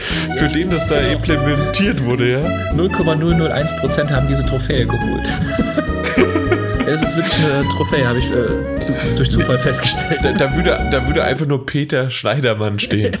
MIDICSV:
0, 0, Header, 1, 6, 480
1, 0, Start_track
1, 0, Key_signature, 4, "major"
1, 0, Tempo, 288462
1, 183, Time_signature, 4, 2, 24, 8
1, 18925, End_track
2, 0, Start_track
2, 0, Title_t, "Accordion"
2, 0, Program_c, 0, 21
2, 489, Note_on_c, 0, 78, 90
2, 922, Note_off_c, 0, 78, 0
2, 1158, Note_on_c, 0, 76, 92
2, 1855, Note_off_c, 0, 76, 0
2, 2149, Note_on_c, 0, 74, 82
2, 3020, Note_off_c, 0, 74, 0
2, 4073, Note_on_c, 0, 76, 97
2, 4495, Note_off_c, 0, 76, 0
2, 4821, Note_on_c, 0, 81, 95
2, 5248, Note_off_c, 0, 81, 0
2, 5500, Note_on_c, 0, 78, 82
2, 5928, Note_off_c, 0, 78, 0
2, 5994, Note_on_c, 0, 76, 94
2, 6416, Note_off_c, 0, 76, 0
2, 6446, Note_on_c, 0, 74, 70
2, 6719, Note_off_c, 0, 74, 0
2, 6748, Note_on_c, 0, 76, 80
2, 7617, Note_off_c, 0, 76, 0
2, 8139, Note_on_c, 0, 80, 85
2, 8582, Note_off_c, 0, 80, 0
2, 8607, Note_on_c, 0, 80, 73
2, 8821, Note_off_c, 0, 80, 0
2, 8826, Note_on_c, 0, 78, 83
2, 8950, Note_off_c, 0, 78, 0
2, 9109, Note_on_c, 0, 76, 91
2, 9582, Note_on_c, 0, 75, 77
2, 9597, Note_off_c, 0, 76, 0
2, 11486, Note_on_c, 0, 78, 82
2, 11557, Note_off_c, 0, 75, 0
2, 11700, Note_off_c, 0, 78, 0
2, 11701, Note_on_c, 0, 76, 97
2, 12147, Note_off_c, 0, 76, 0
2, 12178, Note_on_c, 0, 80, 81
2, 12625, Note_off_c, 0, 80, 0
2, 12666, Note_on_c, 0, 83, 104
2, 13136, Note_off_c, 0, 83, 0
2, 13161, Note_on_c, 0, 83, 81
2, 13431, Note_on_c, 0, 82, 79
2, 13436, Note_off_c, 0, 83, 0
2, 13871, Note_off_c, 0, 82, 0
2, 15601, Note_on_c, 0, 75, 102
2, 16351, Note_off_c, 0, 75, 0
2, 16371, Note_on_c, 0, 80, 98
2, 16542, Note_off_c, 0, 80, 0
2, 16584, Note_on_c, 0, 78, 99
2, 17036, Note_off_c, 0, 78, 0
2, 17057, Note_on_c, 0, 80, 90
2, 17304, Note_off_c, 0, 80, 0
2, 17310, Note_on_c, 0, 78, 88
2, 18864, Note_off_c, 0, 78, 0
2, 18925, End_track
3, 0, Start_track
3, 0, Title_t, "Clarinet"
3, 0, Program_c, 1, 71
3, 10038, Note_on_c, 1, 71, 96
3, 10252, Note_on_c, 1, 69, 93
3, 10277, Note_off_c, 1, 71, 0
3, 10721, Note_on_c, 1, 68, 83
3, 10746, Note_off_c, 1, 69, 0
3, 11349, Note_off_c, 1, 68, 0
3, 13891, Note_on_c, 1, 72, 91
3, 14384, Note_on_c, 1, 73, 98
3, 14409, Note_off_c, 1, 72, 0
3, 14596, Note_on_c, 1, 75, 113
3, 14621, Note_off_c, 1, 73, 0
3, 15058, Note_on_c, 1, 70, 84
3, 15083, Note_off_c, 1, 75, 0
3, 15438, Note_off_c, 1, 70, 0
3, 18925, End_track
4, 0, Start_track
4, 0, Title_t, "Steel-string acoustic guitar"
4, 0, Program_c, 2, 25
4, 179, Note_on_c, 2, 52, 69
4, 195, Note_on_c, 2, 59, 66
4, 199, Note_on_c, 2, 63, 67
4, 202, Note_on_c, 2, 68, 76
4, 494, Note_off_c, 2, 52, 0
4, 502, Note_off_c, 2, 59, 0
4, 504, Note_off_c, 2, 63, 0
4, 506, Note_off_c, 2, 68, 0
4, 665, Note_on_c, 2, 52, 85
4, 676, Note_on_c, 2, 59, 70
4, 676, Note_on_c, 2, 63, 85
4, 692, Note_on_c, 2, 68, 86
4, 836, Note_off_c, 2, 52, 0
4, 842, Note_off_c, 2, 59, 0
4, 842, Note_off_c, 2, 63, 0
4, 850, Note_off_c, 2, 68, 0
4, 958, Note_on_c, 2, 68, 50
4, 976, Note_on_c, 2, 63, 47
4, 990, Note_on_c, 2, 59, 48
4, 1143, Note_off_c, 2, 68, 0
4, 1149, Note_off_c, 2, 59, 0
4, 1149, Note_on_c, 2, 52, 58
4, 1152, Note_off_c, 2, 63, 0
4, 1169, Note_on_c, 2, 59, 62
4, 1173, Note_on_c, 2, 68, 63
4, 1176, Note_on_c, 2, 63, 60
4, 1459, Note_off_c, 2, 52, 0
4, 1469, Note_off_c, 2, 59, 0
4, 1471, Note_off_c, 2, 68, 0
4, 1473, Note_off_c, 2, 63, 0
4, 1626, Note_on_c, 2, 52, 77
4, 1632, Note_on_c, 2, 63, 84
4, 1637, Note_on_c, 2, 59, 86
4, 1645, Note_on_c, 2, 68, 88
4, 1797, Note_off_c, 2, 52, 0
4, 1800, Note_off_c, 2, 63, 0
4, 1803, Note_off_c, 2, 59, 0
4, 1806, Note_off_c, 2, 68, 0
4, 2117, Note_on_c, 2, 50, 58
4, 2123, Note_on_c, 2, 54, 63
4, 2135, Note_on_c, 2, 59, 65
4, 2140, Note_on_c, 2, 68, 70
4, 2141, Note_on_c, 2, 66, 72
4, 2423, Note_off_c, 2, 50, 0
4, 2426, Note_off_c, 2, 54, 0
4, 2432, Note_off_c, 2, 59, 0
4, 2434, Note_off_c, 2, 68, 0
4, 2435, Note_off_c, 2, 66, 0
4, 2597, Note_on_c, 2, 50, 81
4, 2597, Note_on_c, 2, 59, 82
4, 2598, Note_on_c, 2, 54, 77
4, 2606, Note_on_c, 2, 68, 78
4, 2607, Note_on_c, 2, 66, 79
4, 2762, Note_off_c, 2, 59, 0
4, 2763, Note_off_c, 2, 50, 0
4, 2763, Note_off_c, 2, 54, 0
4, 2767, Note_off_c, 2, 66, 0
4, 2767, Note_off_c, 2, 68, 0
4, 2880, Note_on_c, 2, 68, 60
4, 2899, Note_on_c, 2, 66, 51
4, 2907, Note_on_c, 2, 59, 39
4, 3064, Note_off_c, 2, 59, 0
4, 3064, Note_off_c, 2, 68, 0
4, 3072, Note_off_c, 2, 66, 0
4, 3074, Note_on_c, 2, 56, 58
4, 3077, Note_on_c, 2, 49, 58
4, 3079, Note_on_c, 2, 65, 62
4, 3084, Note_on_c, 2, 59, 63
4, 3089, Note_on_c, 2, 68, 59
4, 3381, Note_off_c, 2, 56, 0
4, 3383, Note_off_c, 2, 49, 0
4, 3384, Note_off_c, 2, 65, 0
4, 3387, Note_off_c, 2, 59, 0
4, 3389, Note_off_c, 2, 68, 0
4, 3544, Note_on_c, 2, 49, 84
4, 3552, Note_on_c, 2, 56, 78
4, 3553, Note_on_c, 2, 59, 83
4, 3554, Note_on_c, 2, 65, 86
4, 3567, Note_on_c, 2, 68, 92
4, 3716, Note_off_c, 2, 49, 0
4, 3720, Note_off_c, 2, 56, 0
4, 3721, Note_off_c, 2, 59, 0
4, 3721, Note_off_c, 2, 65, 0
4, 3728, Note_off_c, 2, 68, 0
4, 4023, Note_on_c, 2, 49, 62
4, 4029, Note_on_c, 2, 52, 67
4, 4033, Note_on_c, 2, 66, 73
4, 4037, Note_on_c, 2, 57, 69
4, 4040, Note_on_c, 2, 61, 63
4, 4336, Note_off_c, 2, 49, 0
4, 4339, Note_off_c, 2, 52, 0
4, 4341, Note_off_c, 2, 66, 0
4, 4343, Note_off_c, 2, 57, 0
4, 4344, Note_off_c, 2, 61, 0
4, 4495, Note_on_c, 2, 49, 82
4, 4499, Note_on_c, 2, 52, 78
4, 4506, Note_on_c, 2, 57, 83
4, 4512, Note_on_c, 2, 66, 90
4, 4513, Note_on_c, 2, 61, 88
4, 4672, Note_off_c, 2, 49, 0
4, 4673, Note_off_c, 2, 52, 0
4, 4677, Note_off_c, 2, 57, 0
4, 4680, Note_off_c, 2, 61, 0
4, 4680, Note_off_c, 2, 66, 0
4, 4777, Note_on_c, 2, 66, 50
4, 4796, Note_on_c, 2, 61, 49
4, 4807, Note_on_c, 2, 57, 41
4, 4971, Note_off_c, 2, 61, 0
4, 4972, Note_off_c, 2, 57, 0
4, 4972, Note_off_c, 2, 66, 0
4, 4978, Note_on_c, 2, 49, 55
4, 4987, Note_on_c, 2, 52, 59
4, 4991, Note_on_c, 2, 61, 55
4, 4992, Note_on_c, 2, 57, 64
4, 5004, Note_on_c, 2, 66, 71
4, 5293, Note_off_c, 2, 49, 0
4, 5298, Note_off_c, 2, 52, 0
4, 5300, Note_off_c, 2, 57, 0
4, 5300, Note_off_c, 2, 61, 0
4, 5306, Note_off_c, 2, 66, 0
4, 5455, Note_on_c, 2, 49, 77
4, 5465, Note_on_c, 2, 52, 82
4, 5470, Note_on_c, 2, 61, 84
4, 5475, Note_on_c, 2, 57, 93
4, 5477, Note_on_c, 2, 66, 88
4, 5631, Note_off_c, 2, 49, 0
4, 5636, Note_off_c, 2, 52, 0
4, 5639, Note_off_c, 2, 61, 0
4, 5641, Note_off_c, 2, 57, 0
4, 5642, Note_off_c, 2, 66, 0
4, 5942, Note_on_c, 2, 52, 61
4, 5953, Note_on_c, 2, 59, 67
4, 5959, Note_on_c, 2, 62, 61
4, 5961, Note_on_c, 2, 68, 71
4, 6255, Note_off_c, 2, 52, 0
4, 6261, Note_off_c, 2, 59, 0
4, 6264, Note_off_c, 2, 62, 0
4, 6265, Note_off_c, 2, 68, 0
4, 6401, Note_on_c, 2, 52, 86
4, 6409, Note_on_c, 2, 59, 90
4, 6415, Note_on_c, 2, 62, 89
4, 6416, Note_on_c, 2, 68, 89
4, 6584, Note_off_c, 2, 52, 0
4, 6588, Note_off_c, 2, 59, 0
4, 6591, Note_off_c, 2, 62, 0
4, 6592, Note_off_c, 2, 68, 0
4, 6697, Note_on_c, 2, 68, 55
4, 6710, Note_on_c, 2, 62, 51
4, 6720, Note_on_c, 2, 59, 44
4, 6892, Note_off_c, 2, 68, 0
4, 6893, Note_off_c, 2, 59, 0
4, 6899, Note_off_c, 2, 62, 0
4, 6900, Note_on_c, 2, 52, 55
4, 6913, Note_on_c, 2, 59, 61
4, 6915, Note_on_c, 2, 62, 66
4, 6932, Note_on_c, 2, 68, 65
4, 7214, Note_off_c, 2, 52, 0
4, 7221, Note_off_c, 2, 59, 0
4, 7222, Note_off_c, 2, 62, 0
4, 7230, Note_off_c, 2, 68, 0
4, 7373, Note_on_c, 2, 52, 75
4, 7378, Note_on_c, 2, 59, 86
4, 7387, Note_on_c, 2, 68, 93
4, 7390, Note_on_c, 2, 62, 91
4, 7550, Note_off_c, 2, 52, 0
4, 7552, Note_off_c, 2, 59, 0
4, 7557, Note_off_c, 2, 68, 0
4, 7558, Note_off_c, 2, 62, 0
4, 7860, Note_on_c, 2, 49, 66
4, 7865, Note_on_c, 2, 52, 66
4, 7869, Note_on_c, 2, 57, 71
4, 7872, Note_on_c, 2, 61, 64
4, 7882, Note_on_c, 2, 68, 76
4, 8174, Note_off_c, 2, 49, 0
4, 8176, Note_off_c, 2, 52, 0
4, 8178, Note_off_c, 2, 57, 0
4, 8180, Note_off_c, 2, 61, 0
4, 8185, Note_off_c, 2, 68, 0
4, 8330, Note_on_c, 2, 49, 82
4, 8336, Note_on_c, 2, 57, 93
4, 8337, Note_on_c, 2, 52, 84
4, 8349, Note_on_c, 2, 61, 82
4, 8352, Note_on_c, 2, 68, 96
4, 8508, Note_off_c, 2, 49, 0
4, 8511, Note_off_c, 2, 57, 0
4, 8512, Note_off_c, 2, 52, 0
4, 8518, Note_off_c, 2, 61, 0
4, 8519, Note_off_c, 2, 68, 0
4, 8619, Note_on_c, 2, 68, 60
4, 8640, Note_on_c, 2, 61, 46
4, 8652, Note_on_c, 2, 57, 46
4, 8812, Note_off_c, 2, 57, 0
4, 8813, Note_off_c, 2, 68, 0
4, 8814, Note_on_c, 2, 49, 60
4, 8819, Note_off_c, 2, 61, 0
4, 8825, Note_on_c, 2, 52, 65
4, 8832, Note_on_c, 2, 57, 62
4, 8838, Note_on_c, 2, 61, 69
4, 8841, Note_on_c, 2, 68, 74
4, 9130, Note_off_c, 2, 49, 0
4, 9136, Note_off_c, 2, 52, 0
4, 9140, Note_off_c, 2, 57, 0
4, 9143, Note_off_c, 2, 61, 0
4, 9144, Note_off_c, 2, 68, 0
4, 9282, Note_on_c, 2, 49, 81
4, 9288, Note_on_c, 2, 52, 82
4, 9295, Note_on_c, 2, 57, 87
4, 9295, Note_on_c, 2, 61, 83
4, 9303, Note_on_c, 2, 68, 85
4, 9464, Note_off_c, 2, 49, 0
4, 9467, Note_off_c, 2, 52, 0
4, 9470, Note_off_c, 2, 57, 0
4, 9470, Note_off_c, 2, 61, 0
4, 9475, Note_off_c, 2, 68, 0
4, 9761, Note_on_c, 2, 51, 66
4, 9772, Note_on_c, 2, 54, 71
4, 9775, Note_on_c, 2, 61, 65
4, 9781, Note_on_c, 2, 63, 64
4, 9785, Note_on_c, 2, 69, 69
4, 10084, Note_off_c, 2, 51, 0
4, 10089, Note_off_c, 2, 54, 0
4, 10091, Note_off_c, 2, 61, 0
4, 10094, Note_off_c, 2, 63, 0
4, 10096, Note_off_c, 2, 69, 0
4, 10252, Note_on_c, 2, 51, 79
4, 10260, Note_on_c, 2, 61, 79
4, 10261, Note_on_c, 2, 54, 83
4, 10269, Note_on_c, 2, 63, 86
4, 10273, Note_on_c, 2, 69, 84
4, 10429, Note_off_c, 2, 51, 0
4, 10433, Note_off_c, 2, 54, 0
4, 10433, Note_off_c, 2, 61, 0
4, 10437, Note_off_c, 2, 63, 0
4, 10439, Note_off_c, 2, 69, 0
4, 10547, Note_on_c, 2, 69, 55
4, 10560, Note_on_c, 2, 63, 49
4, 10579, Note_on_c, 2, 61, 42
4, 10734, Note_on_c, 2, 51, 57
4, 10735, Note_off_c, 2, 61, 0
4, 10736, Note_off_c, 2, 69, 0
4, 10737, Note_off_c, 2, 63, 0
4, 10741, Note_on_c, 2, 60, 65
4, 10749, Note_on_c, 2, 54, 56
4, 10754, Note_on_c, 2, 68, 76
4, 10757, Note_on_c, 2, 63, 64
4, 11050, Note_off_c, 2, 51, 0
4, 11054, Note_off_c, 2, 60, 0
4, 11058, Note_off_c, 2, 54, 0
4, 11060, Note_off_c, 2, 68, 0
4, 11062, Note_off_c, 2, 63, 0
4, 11215, Note_on_c, 2, 51, 85
4, 11221, Note_on_c, 2, 54, 86
4, 11225, Note_on_c, 2, 60, 88
4, 11234, Note_on_c, 2, 63, 92
4, 11234, Note_on_c, 2, 68, 89
4, 11390, Note_off_c, 2, 51, 0
4, 11393, Note_off_c, 2, 54, 0
4, 11395, Note_off_c, 2, 60, 0
4, 11400, Note_off_c, 2, 63, 0
4, 11400, Note_off_c, 2, 68, 0
4, 11695, Note_on_c, 2, 49, 60
4, 11712, Note_on_c, 2, 59, 63
4, 11715, Note_on_c, 2, 52, 61
4, 11723, Note_on_c, 2, 61, 68
4, 11723, Note_on_c, 2, 68, 74
4, 12011, Note_off_c, 2, 49, 0
4, 12019, Note_off_c, 2, 59, 0
4, 12021, Note_off_c, 2, 52, 0
4, 12024, Note_off_c, 2, 68, 0
4, 12025, Note_off_c, 2, 61, 0
4, 12175, Note_on_c, 2, 49, 88
4, 12179, Note_on_c, 2, 52, 78
4, 12190, Note_on_c, 2, 59, 82
4, 12198, Note_on_c, 2, 68, 92
4, 12200, Note_on_c, 2, 61, 93
4, 12350, Note_off_c, 2, 49, 0
4, 12352, Note_off_c, 2, 52, 0
4, 12358, Note_off_c, 2, 59, 0
4, 12362, Note_off_c, 2, 68, 0
4, 12363, Note_off_c, 2, 61, 0
4, 12461, Note_on_c, 2, 68, 54
4, 12472, Note_on_c, 2, 61, 48
4, 12485, Note_on_c, 2, 59, 42
4, 12652, Note_off_c, 2, 59, 0
4, 12653, Note_off_c, 2, 68, 0
4, 12659, Note_off_c, 2, 61, 0
4, 12663, Note_on_c, 2, 49, 66
4, 12672, Note_on_c, 2, 59, 70
4, 12673, Note_on_c, 2, 52, 63
4, 12677, Note_on_c, 2, 68, 70
4, 12679, Note_on_c, 2, 61, 74
4, 12974, Note_off_c, 2, 49, 0
4, 12979, Note_off_c, 2, 59, 0
4, 12980, Note_off_c, 2, 52, 0
4, 12982, Note_off_c, 2, 68, 0
4, 12983, Note_off_c, 2, 61, 0
4, 13161, Note_on_c, 2, 52, 87
4, 13164, Note_on_c, 2, 49, 82
4, 13171, Note_on_c, 2, 68, 91
4, 13173, Note_on_c, 2, 59, 83
4, 13177, Note_on_c, 2, 61, 94
4, 13323, Note_off_c, 2, 52, 0
4, 13324, Note_off_c, 2, 49, 0
4, 13328, Note_off_c, 2, 68, 0
4, 13329, Note_off_c, 2, 59, 0
4, 13331, Note_off_c, 2, 61, 0
4, 13636, Note_on_c, 2, 58, 68
4, 13641, Note_on_c, 2, 51, 65
4, 13647, Note_on_c, 2, 61, 70
4, 13651, Note_on_c, 2, 70, 76
4, 13655, Note_on_c, 2, 67, 69
4, 13941, Note_off_c, 2, 58, 0
4, 13944, Note_off_c, 2, 51, 0
4, 13947, Note_off_c, 2, 61, 0
4, 13949, Note_off_c, 2, 70, 0
4, 13951, Note_off_c, 2, 67, 0
4, 14108, Note_on_c, 2, 51, 86
4, 14111, Note_on_c, 2, 58, 85
4, 14113, Note_on_c, 2, 61, 90
4, 14128, Note_on_c, 2, 67, 90
4, 14131, Note_on_c, 2, 70, 90
4, 14277, Note_off_c, 2, 51, 0
4, 14278, Note_off_c, 2, 58, 0
4, 14279, Note_off_c, 2, 61, 0
4, 14287, Note_off_c, 2, 67, 0
4, 14289, Note_off_c, 2, 70, 0
4, 14386, Note_on_c, 2, 70, 50
4, 14414, Note_on_c, 2, 67, 49
4, 14428, Note_on_c, 2, 61, 39
4, 14576, Note_off_c, 2, 70, 0
4, 14581, Note_off_c, 2, 67, 0
4, 14582, Note_off_c, 2, 61, 0
4, 14587, Note_on_c, 2, 58, 67
4, 14589, Note_on_c, 2, 51, 63
4, 14601, Note_on_c, 2, 67, 71
4, 14602, Note_on_c, 2, 61, 65
4, 14607, Note_on_c, 2, 70, 67
4, 14897, Note_off_c, 2, 58, 0
4, 14898, Note_off_c, 2, 51, 0
4, 14904, Note_off_c, 2, 61, 0
4, 14904, Note_off_c, 2, 67, 0
4, 14907, Note_off_c, 2, 70, 0
4, 15072, Note_on_c, 2, 51, 81
4, 15082, Note_on_c, 2, 58, 87
4, 15084, Note_on_c, 2, 61, 93
4, 15093, Note_on_c, 2, 67, 96
4, 15095, Note_on_c, 2, 70, 98
4, 15239, Note_off_c, 2, 51, 0
4, 15244, Note_off_c, 2, 58, 0
4, 15245, Note_off_c, 2, 61, 0
4, 15250, Note_off_c, 2, 67, 0
4, 15251, Note_off_c, 2, 70, 0
4, 15562, Note_on_c, 2, 51, 68
4, 15576, Note_on_c, 2, 63, 71
4, 15580, Note_on_c, 2, 54, 68
4, 15582, Note_on_c, 2, 59, 79
4, 15583, Note_on_c, 2, 68, 82
4, 15865, Note_off_c, 2, 51, 0
4, 15872, Note_off_c, 2, 63, 0
4, 15874, Note_off_c, 2, 54, 0
4, 15875, Note_off_c, 2, 59, 0
4, 15875, Note_off_c, 2, 68, 0
4, 16025, Note_on_c, 2, 51, 81
4, 16039, Note_on_c, 2, 54, 76
4, 16043, Note_on_c, 2, 59, 90
4, 16047, Note_on_c, 2, 68, 99
4, 16051, Note_on_c, 2, 63, 94
4, 16196, Note_off_c, 2, 51, 0
4, 16203, Note_off_c, 2, 54, 0
4, 16205, Note_off_c, 2, 59, 0
4, 16207, Note_off_c, 2, 68, 0
4, 16209, Note_off_c, 2, 63, 0
4, 16306, Note_on_c, 2, 68, 58
4, 16334, Note_on_c, 2, 63, 43
4, 16347, Note_on_c, 2, 59, 51
4, 16497, Note_off_c, 2, 68, 0
4, 16511, Note_off_c, 2, 63, 0
4, 16517, Note_off_c, 2, 59, 0
4, 16519, Note_on_c, 2, 51, 62
4, 16521, Note_on_c, 2, 54, 67
4, 16535, Note_on_c, 2, 63, 74
4, 16537, Note_on_c, 2, 59, 63
4, 16541, Note_on_c, 2, 68, 79
4, 16824, Note_off_c, 2, 51, 0
4, 16825, Note_off_c, 2, 54, 0
4, 16832, Note_off_c, 2, 63, 0
4, 16833, Note_off_c, 2, 59, 0
4, 16835, Note_off_c, 2, 68, 0
4, 16997, Note_on_c, 2, 51, 84
4, 17006, Note_on_c, 2, 54, 79
4, 17009, Note_on_c, 2, 59, 78
4, 17014, Note_on_c, 2, 63, 89
4, 17017, Note_on_c, 2, 68, 95
4, 17163, Note_off_c, 2, 51, 0
4, 17167, Note_off_c, 2, 54, 0
4, 17169, Note_off_c, 2, 59, 0
4, 17171, Note_off_c, 2, 63, 0
4, 17173, Note_off_c, 2, 68, 0
4, 17489, Note_on_c, 2, 54, 71
4, 17490, Note_on_c, 2, 47, 66
4, 17493, Note_on_c, 2, 57, 71
4, 17507, Note_on_c, 2, 63, 73
4, 17507, Note_on_c, 2, 66, 72
4, 17790, Note_off_c, 2, 47, 0
4, 17790, Note_off_c, 2, 54, 0
4, 17792, Note_off_c, 2, 57, 0
4, 17799, Note_off_c, 2, 63, 0
4, 17799, Note_off_c, 2, 66, 0
4, 17948, Note_on_c, 2, 47, 90
4, 17949, Note_on_c, 2, 57, 84
4, 17950, Note_on_c, 2, 54, 86
4, 17957, Note_on_c, 2, 63, 80
4, 17965, Note_on_c, 2, 66, 89
4, 18119, Note_off_c, 2, 47, 0
4, 18120, Note_off_c, 2, 54, 0
4, 18120, Note_off_c, 2, 57, 0
4, 18123, Note_off_c, 2, 63, 0
4, 18128, Note_off_c, 2, 66, 0
4, 18229, Note_on_c, 2, 66, 53
4, 18246, Note_on_c, 2, 63, 53
4, 18268, Note_on_c, 2, 57, 43
4, 18409, Note_off_c, 2, 57, 0
4, 18412, Note_off_c, 2, 63, 0
4, 18413, Note_off_c, 2, 66, 0
4, 18413, Note_on_c, 2, 47, 61
4, 18424, Note_on_c, 2, 54, 64
4, 18429, Note_on_c, 2, 57, 65
4, 18432, Note_on_c, 2, 63, 69
4, 18433, Note_on_c, 2, 66, 68
4, 18733, Note_off_c, 2, 47, 0
4, 18738, Note_off_c, 2, 54, 0
4, 18741, Note_off_c, 2, 57, 0
4, 18742, Note_off_c, 2, 63, 0
4, 18743, Note_off_c, 2, 66, 0
4, 18925, End_track
5, 0, Start_track
5, 0, Title_t, "Upright bass"
5, 0, Program_c, 3, 32
5, 163, Note_on_c, 3, 40, 78
5, 555, Note_off_c, 3, 40, 0
5, 645, Note_on_c, 3, 37, 79
5, 1060, Note_off_c, 3, 37, 0
5, 1143, Note_on_c, 3, 35, 70
5, 1550, Note_off_c, 3, 35, 0
5, 1613, Note_on_c, 3, 33, 79
5, 2025, Note_off_c, 3, 33, 0
5, 2110, Note_on_c, 3, 32, 86
5, 2875, Note_off_c, 3, 32, 0
5, 3057, Note_on_c, 3, 37, 80
5, 3827, Note_off_c, 3, 37, 0
5, 4012, Note_on_c, 3, 42, 82
5, 4482, Note_off_c, 3, 42, 0
5, 4495, Note_on_c, 3, 40, 75
5, 4964, Note_off_c, 3, 40, 0
5, 4985, Note_on_c, 3, 42, 80
5, 5449, Note_off_c, 3, 42, 0
5, 5468, Note_on_c, 3, 39, 90
5, 5930, Note_off_c, 3, 39, 0
5, 5952, Note_on_c, 3, 40, 81
5, 6412, Note_off_c, 3, 40, 0
5, 6431, Note_on_c, 3, 37, 74
5, 6684, Note_off_c, 3, 37, 0
5, 6906, Note_on_c, 3, 35, 78
5, 7369, Note_off_c, 3, 35, 0
5, 7381, Note_on_c, 3, 32, 82
5, 7842, Note_off_c, 3, 32, 0
5, 7852, Note_on_c, 3, 33, 87
5, 8321, Note_off_c, 3, 33, 0
5, 8336, Note_on_c, 3, 35, 85
5, 8796, Note_off_c, 3, 35, 0
5, 8806, Note_on_c, 3, 37, 79
5, 9278, Note_off_c, 3, 37, 0
5, 9287, Note_on_c, 3, 40, 85
5, 9759, Note_off_c, 3, 40, 0
5, 9772, Note_on_c, 3, 39, 76
5, 10241, Note_off_c, 3, 39, 0
5, 10255, Note_on_c, 3, 42, 80
5, 10722, Note_off_c, 3, 42, 0
5, 10740, Note_on_c, 3, 44, 84
5, 11196, Note_off_c, 3, 44, 0
5, 11206, Note_on_c, 3, 48, 93
5, 11678, Note_off_c, 3, 48, 0
5, 11694, Note_on_c, 3, 49, 86
5, 12162, Note_off_c, 3, 49, 0
5, 12171, Note_on_c, 3, 44, 74
5, 12433, Note_off_c, 3, 44, 0
5, 12664, Note_on_c, 3, 42, 75
5, 13127, Note_off_c, 3, 42, 0
5, 13147, Note_on_c, 3, 40, 89
5, 13609, Note_off_c, 3, 40, 0
5, 13631, Note_on_c, 3, 39, 83
5, 14091, Note_off_c, 3, 39, 0
5, 14111, Note_on_c, 3, 37, 86
5, 14571, Note_off_c, 3, 37, 0
5, 14586, Note_on_c, 3, 36, 88
5, 15049, Note_off_c, 3, 36, 0
5, 15062, Note_on_c, 3, 34, 93
5, 15527, Note_off_c, 3, 34, 0
5, 15539, Note_on_c, 3, 32, 94
5, 15798, Note_off_c, 3, 32, 0
5, 16016, Note_on_c, 3, 35, 85
5, 16485, Note_off_c, 3, 35, 0
5, 16509, Note_on_c, 3, 37, 78
5, 16966, Note_off_c, 3, 37, 0
5, 16976, Note_on_c, 3, 39, 93
5, 17237, Note_off_c, 3, 39, 0
5, 17470, Note_on_c, 3, 35, 87
5, 17933, Note_off_c, 3, 35, 0
5, 17945, Note_on_c, 3, 37, 77
5, 18411, Note_off_c, 3, 37, 0
5, 18429, Note_on_c, 3, 39, 78
5, 18893, Note_off_c, 3, 39, 0
5, 18925, End_track
6, 0, Start_track
6, 0, Title_t, "Muted upright bass strokes"
6, 6708, Note_on_c, 9, 29, 37
6, 6874, Note_off_c, 9, 29, 0
6, 12468, Note_on_c, 9, 29, 40
6, 12634, Note_off_c, 9, 29, 0
6, 15821, Note_on_c, 9, 29, 37
6, 15988, Note_off_c, 9, 29, 0
6, 17262, Note_on_c, 9, 29, 35
6, 17429, Note_off_c, 9, 29, 0
6, 18925, End_track
0, 0, End_of_file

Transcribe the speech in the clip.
ja, für den das da genau. implementiert wurde, ja? 0,001 Prozent haben diese Trophäe geholt. Es ist wirklich eine Trophäe, habe ich äh, durch Zufall festgestellt. Da, da, würde, da würde einfach nur Peter Schneidermann stehen.